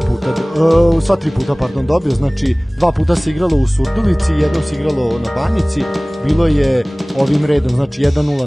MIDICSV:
0, 0, Header, 1, 4, 480
1, 0, Start_track
1, 0, Tempo, 697674
1, 1692, Time_signature, 4, 2, 24, 8
1, 5801, End_track
2, 0, Start_track
2, 0, Title_t, "Tine electric piano"
2, 0, Program_c, 0, 4
2, 0, Note_on_c, 0, 55, 84
2, 0, Note_on_c, 0, 67, 81
2, 0, Note_on_c, 0, 69, 83
2, 0, Note_on_c, 0, 70, 96
2, 117, Note_off_c, 0, 55, 0
2, 120, Note_off_c, 0, 67, 0
2, 122, Note_off_c, 0, 69, 0
2, 122, Note_off_c, 0, 70, 0
2, 149, Note_on_c, 0, 55, 88
2, 156, Note_on_c, 0, 67, 73
2, 162, Note_on_c, 0, 69, 76
2, 169, Note_on_c, 0, 70, 99
2, 1680, Note_off_c, 0, 55, 0
2, 1684, Note_off_c, 0, 67, 0
2, 1686, Note_off_c, 0, 69, 0
2, 1690, Note_off_c, 0, 70, 0
2, 2649, Note_on_c, 0, 55, 88
2, 2654, Note_on_c, 0, 67, 80
2, 2656, Note_on_c, 0, 70, 77
2, 2660, Note_on_c, 0, 75, 90
2, 2866, Note_off_c, 0, 55, 0
2, 2868, Note_off_c, 0, 67, 0
2, 2869, Note_off_c, 0, 70, 0
2, 2871, Note_off_c, 0, 75, 0
2, 2889, Note_on_c, 0, 55, 94
2, 2895, Note_on_c, 0, 67, 77
2, 2902, Note_on_c, 0, 70, 78
2, 2908, Note_on_c, 0, 75, 100
2, 3585, Note_off_c, 0, 55, 0
2, 3588, Note_off_c, 0, 67, 0
2, 3592, Note_off_c, 0, 70, 0
2, 3595, Note_off_c, 0, 75, 0
2, 3617, Note_on_c, 0, 55, 90
2, 3620, Note_on_c, 0, 67, 87
2, 3625, Note_on_c, 0, 70, 83
2, 3628, Note_on_c, 0, 75, 95
2, 3958, Note_off_c, 0, 55, 0
2, 3960, Note_off_c, 0, 67, 0
2, 3962, Note_off_c, 0, 70, 0
2, 3963, Note_off_c, 0, 75, 0
2, 3989, Note_on_c, 0, 55, 80
2, 3995, Note_on_c, 0, 67, 80
2, 4003, Note_on_c, 0, 70, 79
2, 4009, Note_on_c, 0, 75, 96
2, 5520, Note_off_c, 0, 55, 0
2, 5523, Note_off_c, 0, 67, 0
2, 5527, Note_off_c, 0, 70, 0
2, 5530, Note_off_c, 0, 75, 0
2, 5801, End_track
3, 0, Start_track
3, 0, Title_t, "Upright bass"
3, 0, Program_c, 1, 32
3, 502, Note_on_c, 1, 31, 90
3, 712, Note_off_c, 1, 31, 0
3, 1220, Note_on_c, 1, 38, 81
3, 1336, Note_off_c, 1, 38, 0
3, 1460, Note_on_c, 1, 31, 84
3, 2396, Note_off_c, 1, 31, 0
3, 2418, Note_on_c, 1, 31, 94
3, 2630, Note_off_c, 1, 31, 0
3, 2655, Note_on_c, 1, 31, 71
3, 2868, Note_off_c, 1, 31, 0
3, 2898, Note_on_c, 1, 38, 85
3, 3835, Note_off_c, 1, 38, 0
3, 4338, Note_on_c, 1, 31, 92
3, 4550, Note_off_c, 1, 31, 0
3, 5198, Note_on_c, 1, 38, 88
3, 5304, Note_off_c, 1, 38, 0
3, 5304, Note_on_c, 1, 34, 92
3, 5418, Note_off_c, 1, 34, 0
3, 5801, End_track
4, 0, Start_track
4, 0, Title_t, "Drums"
4, 9, Note_on_c, 9, 42, 64
4, 10, Note_on_c, 9, 36, 93
4, 77, Note_off_c, 9, 42, 0
4, 78, Note_off_c, 9, 36, 0
4, 154, Note_on_c, 9, 38, 56
4, 223, Note_off_c, 9, 38, 0
4, 248, Note_on_c, 9, 42, 75
4, 258, Note_on_c, 9, 38, 97
4, 317, Note_off_c, 9, 42, 0
4, 327, Note_off_c, 9, 38, 0
4, 384, Note_on_c, 9, 42, 43
4, 453, Note_off_c, 9, 42, 0
4, 486, Note_on_c, 9, 42, 64
4, 496, Note_on_c, 9, 38, 48
4, 555, Note_off_c, 9, 42, 0
4, 565, Note_off_c, 9, 38, 0
4, 632, Note_on_c, 9, 38, 53
4, 701, Note_off_c, 9, 38, 0
4, 725, Note_on_c, 9, 42, 86
4, 794, Note_off_c, 9, 42, 0
4, 870, Note_on_c, 9, 38, 38
4, 939, Note_off_c, 9, 38, 0
4, 965, Note_on_c, 9, 42, 65
4, 975, Note_on_c, 9, 38, 42
4, 1034, Note_off_c, 9, 42, 0
4, 1043, Note_off_c, 9, 38, 0
4, 1115, Note_on_c, 9, 38, 53
4, 1183, Note_off_c, 9, 38, 0
4, 1447, Note_on_c, 9, 42, 70
4, 1515, Note_off_c, 9, 42, 0
4, 1688, Note_on_c, 9, 36, 106
4, 1690, Note_on_c, 9, 42, 89
4, 1757, Note_off_c, 9, 36, 0
4, 1759, Note_off_c, 9, 42, 0
4, 1929, Note_on_c, 9, 42, 67
4, 1997, Note_off_c, 9, 42, 0
4, 2064, Note_on_c, 9, 36, 96
4, 2133, Note_off_c, 9, 36, 0
4, 2169, Note_on_c, 9, 42, 76
4, 2179, Note_on_c, 9, 38, 109
4, 2238, Note_off_c, 9, 42, 0
4, 2248, Note_off_c, 9, 38, 0
4, 2406, Note_on_c, 9, 42, 67
4, 2475, Note_off_c, 9, 42, 0
4, 2646, Note_on_c, 9, 42, 88
4, 2715, Note_off_c, 9, 42, 0
4, 2783, Note_on_c, 9, 36, 97
4, 2852, Note_off_c, 9, 36, 0
4, 2887, Note_on_c, 9, 42, 68
4, 2956, Note_off_c, 9, 42, 0
4, 3032, Note_on_c, 9, 38, 56
4, 3101, Note_off_c, 9, 38, 0
4, 3124, Note_on_c, 9, 42, 81
4, 3134, Note_on_c, 9, 38, 108
4, 3193, Note_off_c, 9, 42, 0
4, 3203, Note_off_c, 9, 38, 0
4, 3262, Note_on_c, 9, 42, 44
4, 3331, Note_off_c, 9, 42, 0
4, 3368, Note_on_c, 9, 42, 67
4, 3437, Note_off_c, 9, 42, 0
4, 3515, Note_on_c, 9, 38, 45
4, 3583, Note_off_c, 9, 38, 0
4, 3610, Note_on_c, 9, 42, 87
4, 3679, Note_off_c, 9, 42, 0
4, 3745, Note_on_c, 9, 36, 88
4, 3813, Note_off_c, 9, 36, 0
4, 3848, Note_on_c, 9, 42, 66
4, 3849, Note_on_c, 9, 36, 93
4, 3916, Note_off_c, 9, 42, 0
4, 3918, Note_off_c, 9, 36, 0
4, 3994, Note_on_c, 9, 38, 58
4, 4062, Note_off_c, 9, 38, 0
4, 4088, Note_on_c, 9, 42, 78
4, 4097, Note_on_c, 9, 38, 110
4, 4156, Note_off_c, 9, 42, 0
4, 4166, Note_off_c, 9, 38, 0
4, 4222, Note_on_c, 9, 42, 39
4, 4291, Note_off_c, 9, 42, 0
4, 4328, Note_on_c, 9, 42, 63
4, 4338, Note_on_c, 9, 38, 51
4, 4397, Note_off_c, 9, 42, 0
4, 4407, Note_off_c, 9, 38, 0
4, 4474, Note_on_c, 9, 38, 52
4, 4543, Note_off_c, 9, 38, 0
4, 4567, Note_on_c, 9, 42, 77
4, 4636, Note_off_c, 9, 42, 0
4, 4714, Note_on_c, 9, 38, 40
4, 4783, Note_off_c, 9, 38, 0
4, 4809, Note_on_c, 9, 42, 67
4, 4818, Note_on_c, 9, 38, 86
4, 4876, Note_off_c, 9, 42, 0
4, 4876, Note_on_c, 9, 42, 68
4, 4886, Note_off_c, 9, 38, 0
4, 4886, Note_on_c, 9, 38, 89
4, 4945, Note_off_c, 9, 42, 0
4, 4946, Note_on_c, 9, 42, 66
4, 4955, Note_off_c, 9, 38, 0
4, 4955, Note_on_c, 9, 38, 93
4, 4998, Note_off_c, 9, 42, 0
4, 4998, Note_on_c, 9, 42, 69
4, 5007, Note_off_c, 9, 38, 0
4, 5007, Note_on_c, 9, 38, 92
4, 5048, Note_off_c, 9, 42, 0
4, 5048, Note_on_c, 9, 42, 84
4, 5058, Note_off_c, 9, 38, 0
4, 5058, Note_on_c, 9, 38, 107
4, 5117, Note_off_c, 9, 42, 0
4, 5126, Note_off_c, 9, 38, 0
4, 5290, Note_on_c, 9, 42, 66
4, 5359, Note_off_c, 9, 42, 0
4, 5530, Note_on_c, 9, 42, 94
4, 5530, Note_on_c, 9, 49, 93
4, 5531, Note_on_c, 9, 36, 114
4, 5599, Note_off_c, 9, 36, 0
4, 5599, Note_off_c, 9, 42, 0
4, 5599, Note_off_c, 9, 49, 0
4, 5771, Note_on_c, 9, 42, 68
4, 5801, Note_off_c, 9, 42, 0
4, 5801, End_track
0, 0, End_of_file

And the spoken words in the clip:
puta, uh, sva tri puta, pardon, dobio, znači dva puta se igralo u Surdulici, jednom se igralo na Banjici, bilo je ovim redom, znači 1-0